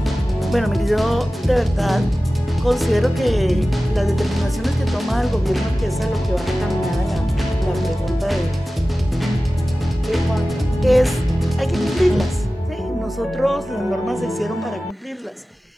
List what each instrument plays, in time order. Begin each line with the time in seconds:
Already playing: picked electric bass C#2, string section F#3 C#4 E4 A4
0.06 snare, closed hi-hat, shaker
0.19 reed electric piano F#3, kick, shaker
0.29 picked electric bass F#1, reed electric piano F#3, closed hi-hat
0.42 reed electric piano F#3, snare, high conga, shaker
0.52 closed hi-hat, shaker
0.64 picked electric bass F#1, shaker
0.75 reed electric piano E4, kick, closed hi-hat, low conga
0.87 muted picked electric bass stroke, closed hi-hat, shaker
0.98 picked electric bass F#1, snare, closed hi-hat, shaker
1.10 high conga, shaker
1.21 closed hi-hat
1.33 snare, shaker
1.43 picked electric bass E1, string section E3 B3 D4 G#4, reed electric piano E3, kick, closed hi-hat, shaker
1.56 snare, shaker
1.66 kick, closed hi-hat, high conga
1.79 picked electric bass B1, reed electric piano E3, snare, shaker
1.89 reed electric piano G#3, snare, closed hi-hat, shaker
2.02 reed electric piano E3, kick, shaker
2.12 picked electric bass E1, closed hi-hat
2.25 reed electric piano D3, high conga, shaker
2.35 closed hi-hat, shaker
2.48 picked electric bass E1, reed electric piano E3, snare, shaker
2.58 kick, closed hi-hat
2.71 muted picked electric bass stroke, snare, shaker
2.81 picked electric bass E1, reed electric piano E3, snare, open hi-hat, shaker
2.93 closed hi-hat, high conga, shaker
3.04 reed electric piano E3, closed hi-hat
3.16 reed electric piano D3, snare, low conga, shaker
3.26 picked electric bass E1, reed electric piano D4, kick, closed hi-hat, shaker
3.39 reed electric piano D3, shaker
3.49 reed electric piano G#3, kick, closed hi-hat, high conga
3.62 picked electric bass B1, kick, shaker
3.72 snare, closed hi-hat, shaker
3.85 reed electric piano E3, kick, shaker
3.95 picked electric bass E1, reed electric piano E3, closed hi-hat
4.08 reed electric piano E3, high conga, shaker
4.18 snare, closed hi-hat, shaker
4.25 snare, closed hi-hat
4.31 picked electric bass E1, snare, closed hi-hat, shaker
4.36 snare, closed hi-hat
4.41 reed electric piano D4, kick, closed hi-hat, low conga
4.54 muted picked electric bass stroke, closed hi-hat, shaker
4.64 picked electric bass E1, snare, closed hi-hat, shaker
4.76 high conga, shaker
4.87 snare, closed hi-hat, low conga
5.00 snare, closed hi-hat, shaker
5.10 picked electric bass F#1, string section F#3 C#4 E4 A4, reed electric piano F#3, kick, closed hi-hat, shaker
5.23 snare, shaker
5.33 kick, closed hi-hat, high conga
5.45 picked electric bass C#2, reed electric piano F#3, snare, shaker
5.56 reed electric piano B3, snare, clap, closed hi-hat, shaker
5.69 reed electric piano F#3, kick, shaker
5.78 picked electric bass F#1, closed hi-hat
5.92 reed electric piano E3, high conga, shaker
6.02 closed hi-hat, shaker
6.14 picked electric bass F#1, reed electric piano F#3, snare, shaker
6.25 kick, closed hi-hat
6.37 muted picked electric bass stroke, snare, shaker
6.47 picked electric bass F#1, reed electric piano F#3, snare, clap, open hi-hat, shaker
6.60 closed hi-hat, high conga, shaker
6.70 reed electric piano F#3, closed hi-hat
6.83 reed electric piano E3, snare, low conga, shaker
6.93 picked electric bass F#1, reed electric piano E4, kick, closed hi-hat, shaker
7.06 reed electric piano E3, shaker
7.16 reed electric piano A3, kick, closed hi-hat, high conga
7.29 picked electric bass C#2, kick, shaker
7.39 snare, clap, closed hi-hat, shaker
7.51 reed electric piano F#3, kick, shaker
7.62 picked electric bass F#1, reed electric piano F#3, closed hi-hat
7.74 reed electric piano F#3, snare, high conga, shaker
7.85 closed hi-hat, shaker
7.98 picked electric bass F#1, shaker
8.07 reed electric piano E4, kick, closed hi-hat, low conga
8.20 muted picked electric bass stroke, closed hi-hat, shaker
8.30 picked electric bass F#1, snare, clap, closed hi-hat, shaker
8.43 high conga, shaker
8.54 closed hi-hat
8.66 snare, shaker
8.76 picked electric bass E1, string section E3 B3 D4 G#4, reed electric piano E3, kick, closed hi-hat, shaker
8.89 snare, shaker
8.99 kick, closed hi-hat, high conga
9.12 picked electric bass B1, reed electric piano E3, snare, shaker
9.22 reed electric piano G#3, snare, clap, closed hi-hat, shaker
9.35 reed electric piano E3, kick, shaker
9.45 picked electric bass E1, closed hi-hat
9.58 reed electric piano D3, high conga, shaker
9.68 closed hi-hat, shaker
9.81 picked electric bass E1, reed electric piano E3, snare, shaker
9.91 kick, closed hi-hat
10.04 muted picked electric bass stroke, snare, shaker
10.14 picked electric bass E1, reed electric piano E3, snare, clap, open hi-hat, shaker
10.27 closed hi-hat, high conga, shaker
10.37 reed electric piano E3, closed hi-hat
10.49 reed electric piano D3, snare, low conga, shaker
10.60 picked electric bass E1, reed electric piano D4, kick, closed hi-hat, shaker
10.72 reed electric piano D3, low conga, shaker
10.83 reed electric piano G#3, kick, closed hi-hat, high conga
10.95 picked electric bass B1, kick, shaker
11.05 snare, clap, closed hi-hat, shaker
11.18 reed electric piano E3, kick, shaker
11.28 picked electric bass E1, reed electric piano E3, closed hi-hat
11.41 reed electric piano E3, snare, high conga, shaker
11.51 closed hi-hat, shaker
11.64 picked electric bass E1, shaker
11.74 reed electric piano G#3, snare, closed hi-hat, low conga
11.81 snare, closed hi-hat
11.87 muted picked electric bass stroke, snare, closed hi-hat, shaker
11.92 snare, closed hi-hat
11.97 picked electric bass E1, snare, clap, closed hi-hat, shaker
12.10 reed electric piano G#3, high conga, shaker
12.20 snare, closed hi-hat, low conga
12.33 kick, shaker
12.43 string section F#2 F#3 E4 A4, reed electric piano F#3, sub drop
12.79 reed electric piano F#3
12.89 reed electric piano B3
13.01 reed electric piano F#3
13.24 reed electric piano E3, soft synth lead C#5
13.47 reed electric piano F#3
13.70 soft synth lead B4
13.80 reed electric piano F#3, soft synth lead B4
14.03 reed electric piano F#3
14.16 reed electric piano E3
14.26 reed electric piano E4
14.39 reed electric piano E3
14.49 reed electric piano A3
14.84 reed electric piano F#3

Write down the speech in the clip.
Bueno, mire, yo de verdad considero que las determinaciones que toma el gobierno, que es a lo que va encaminada la, la pregunta de, de Juanca, es, hay que cumplirlas. ¿sí? Nosotros, las normas se hicieron para cumplirlas,